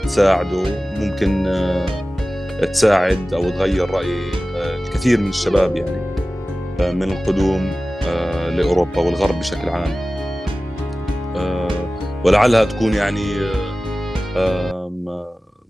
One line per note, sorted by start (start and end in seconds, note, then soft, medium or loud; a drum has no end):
0.00 0.54 C#2 medium
0.00 2.14 G#2 medium
0.00 12.27 C#3 medium
0.00 0.92 C#3 medium
0.00 2.14 D#3 medium
0.00 0.03 C#4 medium
0.00 2.14 C#4 medium
0.00 0.30 C#4 medium
0.00 0.04 D#4 medium
0.00 2.14 D#4 medium
0.00 0.30 D#4 medium
0.00 0.04 F4 medium
0.00 2.19 F#4 medium
0.00 0.34 G#4 medium
0.00 kick medium
0.00 closed hi-hat medium
0.04 0.31 F4 medium
0.04 0.68 G#4 medium
0.34 0.61 C#4 medium
0.34 0.61 D#4 medium
0.34 0.61 G#4 medium
0.34 closed hi-hat medium
0.64 0.90 C#2 medium
0.64 0.92 C#4 medium
0.64 0.92 D#4 medium
0.64 0.92 G#4 medium
0.64 1.89 C#5 medium
0.64 kick medium
0.64 snare medium
0.64 closed hi-hat medium
0.95 1.20 C#2 medium
0.95 1.22 C#4 medium
0.95 1.23 D#4 medium
0.95 1.23 G#4 medium
0.95 closed hi-hat medium
0.95 floor tom medium
1.26 1.51 C#2 medium
1.26 1.53 C#4 medium
1.26 1.53 D#4 medium
1.26 1.53 A#4 medium
1.26 kick loud
1.26 closed hi-hat medium
1.56 1.82 C#2 medium
1.56 1.84 C#4 medium
1.56 1.84 D#4 medium
1.56 1.84 G#4 medium
1.56 closed hi-hat medium
1.87 2.13 C#2 medium
1.87 2.14 C#4 medium
1.87 2.14 D#4 medium
1.87 2.15 G#4 medium
1.87 1.97 D#5 medium
1.87 kick medium
1.87 snare medium
1.87 closed hi-hat medium
2.18 2.94 F#1 medium
2.18 7.36 A2 medium
2.18 7.36 F#3 medium
2.18 2.72 C#4 medium
2.18 12.27 C#4 medium
2.18 4.62 F#4 medium
2.18 2.72 F#4 medium
2.18 2.72 A4 medium
2.18 2.49 C#5 medium
2.18 kick medium
2.18 closed hi-hat medium
2.18 floor tom medium
2.49 3.07 C#5 medium
2.49 closed hi-hat medium
2.79 3.06 C#4 medium
2.79 3.07 F#4 medium
2.79 3.07 A4 medium
2.79 closed hi-hat medium
3.10 3.35 F#1 medium
3.10 3.37 C#4 medium
3.10 3.38 F#4 medium
3.10 3.38 G#4 medium
3.10 kick loud
3.10 snare medium
3.10 closed hi-hat medium
3.41 3.66 F#1 medium
3.41 3.68 C#4 medium
3.41 3.68 F#4 medium
3.41 3.69 A4 medium
3.41 3.74 C#5 loud
3.41 closed hi-hat medium
3.41 floor tom medium
3.71 3.97 F#1 medium
3.71 3.99 C#4 medium
3.71 3.99 F#4 medium
3.71 3.99 A4 medium
3.71 4.01 A4 medium
3.71 kick loud
3.71 closed hi-hat medium
4.02 4.28 F#1 medium
4.02 4.29 C#4 medium
4.02 4.29 F#4 medium
4.02 4.35 G#4 medium
4.02 4.30 C5 medium
4.02 closed hi-hat medium
4.32 4.58 F#1 medium
4.32 4.60 C#4 medium
4.32 4.60 F#4 medium
4.32 4.60 A4 medium
4.32 4.64 A4 medium
4.32 kick medium
4.32 snare medium
4.32 closed hi-hat medium
4.63 4.89 F#1 medium
4.63 4.90 C#4 medium
4.63 7.37 F4 medium
4.63 4.91 F#4 medium
4.63 4.91 A4 medium
4.63 5.53 A4 medium
4.63 closed hi-hat medium
4.63 floor tom medium
4.93 5.45 F#1 loud
4.93 5.21 C#4 medium
4.93 5.21 F#4 medium
4.93 5.21 A4 medium
4.93 kick loud
4.93 closed hi-hat medium
5.25 5.52 C#4 medium
5.25 5.52 F#4 medium
5.25 5.52 A4 medium
5.25 closed hi-hat medium
5.55 5.81 F#1 medium
5.55 5.82 C#4 medium
5.55 5.83 F#4 medium
5.55 5.83 A4 medium
5.55 kick medium
5.55 snare loud
5.55 closed hi-hat medium
5.86 6.12 F#1 medium
5.86 6.13 C#4 medium
5.86 6.13 F#4 medium
5.86 6.14 C5 medium
5.86 closed hi-hat medium
5.86 floor tom medium
6.16 6.42 F#1 medium
6.16 6.44 C#4 loud
6.16 6.44 F#4 medium
6.16 6.44 A4 loud
6.16 kick loud
6.16 closed hi-hat medium
6.47 6.73 F#1 medium
6.47 6.74 C#4 medium
6.47 6.75 F#4 medium
6.47 6.75 C5 medium
6.47 closed hi-hat medium
6.78 7.04 F#1 medium
6.78 7.05 C#4 medium
6.78 7.06 F#4 medium
6.78 7.06 A4 medium
6.78 6.90 D#5 medium
6.78 kick medium
6.78 high tom soft
7.09 7.35 F#1 medium
7.09 7.36 C#4 medium
7.09 7.36 F#4 medium
7.09 7.36 A4 medium
7.09 7.41 C#5 medium
7.09 mid tom medium
7.24 floor tom medium
7.39 7.90 C#2 medium
7.39 14.71 G#2 medium
7.39 7.70 C#3 medium
7.39 8.28 C#3 medium
7.39 14.71 D#3 medium
7.39 7.71 G#3 medium
7.39 7.66 C#4 medium
7.39 7.71 C#4 medium
7.39 7.67 D#4 medium
7.39 9.83 D#4 medium
7.39 7.70 D#4 medium
7.39 7.67 G#4 medium
7.39 7.69 G#4 medium
7.39 8.32 C#5 medium
7.39 kick loud
7.39 closed hi-hat medium
7.70 7.97 C#4 medium
7.70 8.00 C#4 soft
7.70 7.97 D#4 medium
7.70 8.01 D#4 soft
7.70 7.98 F4 medium
7.70 8.01 G#4 medium
7.70 closed hi-hat medium
8.01 8.26 C#2 medium
8.01 8.32 C#3 medium
8.01 8.32 G#3 medium
8.01 8.28 C#4 medium
8.01 8.32 C#4 medium
8.01 8.28 D#4 medium
8.01 8.31 D#4 medium
8.01 8.28 G#4 medium
8.01 8.29 G#4 medium
8.01 kick medium
8.01 snare loud
8.01 closed hi-hat medium
8.31 8.57 C#2 medium
8.31 8.59 C#4 medium
8.31 8.61 C#4 soft
8.31 8.62 D#4 medium
8.31 8.59 D#4 medium
8.31 8.62 G#4 medium
8.31 8.59 G#4 medium
8.31 8.61 C#5 medium
8.31 closed hi-hat medium
8.31 floor tom medium
8.61 8.88 C#2 medium
8.61 8.93 G#3 medium
8.61 8.89 C#4 medium
8.61 8.93 C#4 medium
8.61 8.89 D#4 medium
8.61 8.92 D#4 medium
8.61 8.90 G#4 medium
8.61 8.91 G#4 medium
8.61 8.73 F5 medium
8.61 kick loud
8.61 closed hi-hat medium
8.92 9.19 C#2 loud
8.92 9.20 C#4 medium
8.92 9.23 C#4 soft
8.92 9.23 D#4 medium
8.92 9.21 D#4 medium
8.92 9.24 G#4 medium
8.92 9.21 G#4 medium
8.92 9.57 D#5 medium
8.92 closed hi-hat medium
9.23 9.49 C#2 medium
9.23 9.83 C#3 medium
9.23 9.85 G#3 medium
9.23 9.51 C#4 medium
9.23 9.85 C#4 medium
9.23 9.51 D#4 medium
9.23 9.86 D#4 medium
9.23 9.86 G#4 medium
9.23 9.51 A#4 medium
9.23 kick loud
9.23 snare loud
9.23 closed hi-hat medium
9.54 9.80 C#2 medium
9.54 9.81 C#4 medium
9.54 9.82 D#4 medium
9.54 9.82 G#4 medium
9.54 9.87 F5 medium
9.54 closed hi-hat medium
9.54 floor tom medium
9.85 10.36 C#2 medium
9.85 10.16 C#3 medium
9.85 10.74 C#3 medium
9.85 10.16 G#3 medium
9.85 10.12 C#4 medium
9.85 10.16 C#4 medium
9.85 10.13 D#4 medium
9.85 10.16 D#4 medium
9.85 12.29 F4 medium
9.85 10.13 F4 medium
9.85 10.14 G#4 medium
9.85 10.44 D#5 medium
9.85 kick loud
9.85 closed hi-hat medium
10.16 10.43 C#4 medium
10.16 10.46 C#4 soft
10.16 10.43 D#4 medium
10.16 10.46 D#4 soft
10.16 10.47 G#4 medium
10.16 10.44 G#4 medium
10.16 closed hi-hat medium
10.46 10.72 C#2 medium
10.46 10.77 C#3 medium
10.46 10.78 G#3 medium
10.46 10.74 C#4 medium
10.46 10.78 C#4 medium
10.46 10.74 D#4 medium
10.46 10.77 D#4 medium
10.46 10.74 F#4 medium
10.46 10.75 G#4 medium
10.46 kick loud
10.46 snare medium
10.46 closed hi-hat medium
10.76 11.03 C#2 medium
10.76 11.04 C#4 medium
10.76 11.07 C#4 soft
10.76 11.05 D#4 medium
10.76 11.08 D#4 medium
10.76 11.08 G#4 medium
10.76 11.05 G#4 medium
10.76 closed hi-hat medium
10.76 floor tom medium
11.07 11.33 C#2 medium
11.07 11.39 G#3 medium
11.07 11.35 C#4 loud
11.07 11.39 C#4 medium
11.07 11.35 D#4 medium
11.07 11.38 D#4 medium
11.07 11.36 G#4 loud
11.07 11.37 G#4 medium
11.07 kick loud
11.07 closed hi-hat medium
11.38 11.64 C#2 loud
11.38 11.66 C#4 medium
11.38 11.69 C#4 soft
11.38 11.66 D#4 medium
11.38 11.69 D#4 soft
11.38 11.69 G#4 medium
11.38 11.66 G#4 medium
11.38 closed hi-hat medium
11.69 11.95 C#2 medium
11.69 12.30 C#3 medium
11.69 12.31 G#3 medium
11.69 11.96 C#4 medium
11.69 12.31 C#4 medium
11.69 11.97 D#4 medium
11.69 12.31 D#4 medium
11.69 11.97 G#4 medium
11.69 12.32 G#4 medium
11.69 kick medium
11.69 snare loud
11.69 closed hi-hat medium
12.00 12.25 C#2 medium
12.00 12.27 C#4 medium
12.00 12.28 D#4 medium
12.00 12.28 A#4 medium
12.00 closed hi-hat medium
12.00 floor tom medium
12.30 12.81 G#1 loud
12.30 12.61 G#2 medium
12.30 13.19 G#2 medium
12.30 14.71 C3 medium
12.30 12.62 D#3 medium
12.30 12.62 G#3 medium
12.30 14.71 C4 medium
12.30 12.58 C4 medium
12.30 12.62 C4 medium
12.30 14.71 D#4 medium
12.30 12.58 D#4 medium
12.30 12.61 D#4 medium
12.30 12.58 G#4 medium
12.30 12.59 G#4 medium
12.30 12.95 C5 medium
12.30 kick loud
12.30 closed hi-hat medium
12.61 12.91 G#3 soft
12.61 12.89 C4 medium
12.61 12.92 C4 soft
12.61 12.92 D#4 medium
12.61 12.89 D#4 medium
12.61 12.89 F#4 medium
12.61 12.92 G#4 medium
12.61 closed hi-hat medium
12.61 floor tom medium
12.91 13.18 G#1 medium
12.91 13.23 G#2 medium
12.91 13.23 D#3 medium
12.91 13.23 G#3 medium
12.91 13.19 C4 medium
12.91 13.23 C4 medium
12.91 13.20 D#4 medium
12.91 13.22 D#4 medium
12.91 13.20 G#4 medium
12.91 13.21 G#4 medium
12.91 13.51 G#4 medium
12.91 kick loud
12.91 snare loud
12.91 closed hi-hat medium
13.22 13.48 G#1 loud
13.22 13.52 G#3 soft
13.22 13.50 C4 medium
13.22 13.53 C4 medium
13.22 13.54 D#4 medium
13.22 13.51 D#4 medium
13.22 13.53 G#4 medium
13.22 13.51 G#4 medium
13.22 closed hi-hat medium
13.22 floor tom medium
13.53 13.79 G#1 medium
13.53 13.84 G#3 medium
13.53 13.81 C4 medium
13.53 13.85 C4 medium
13.53 13.81 D#4 medium
13.53 13.84 D#4 medium
13.53 13.81 G#4 loud
13.53 14.16 G#4 medium
13.53 13.83 G#4 medium
13.53 kick loud
13.53 closed hi-hat medium
13.84 14.09 G#1 medium
13.84 14.15 G#3 soft
13.84 14.11 C4 medium
13.84 14.15 C4 medium
13.84 14.16 D#4 soft
13.84 14.12 D#4 medium
13.84 14.15 G#4 medium
13.84 14.12 G#4 medium
13.84 closed hi-hat medium
14.15 14.40 G#1 medium
14.15 14.71 G#2 medium
14.15 14.71 D#3 medium
14.15 14.71 G#3 medium
14.15 14.42 C4 medium
14.15 14.71 C4 medium
14.15 14.43 D#4 medium
14.15 14.71 D#4 medium
14.15 14.43 F#4 medium
14.15 14.71 G#4 medium
14.15 14.47 A#4 medium
14.15 kick loud
14.15 snare loud
14.15 closed hi-hat medium
14.45 14.71 G#1 medium
14.45 14.71 C4 medium
14.45 14.71 D#4 medium
14.45 14.71 G#4 medium
14.45 14.71 C5 medium
14.45 closed hi-hat medium
14.45 floor tom medium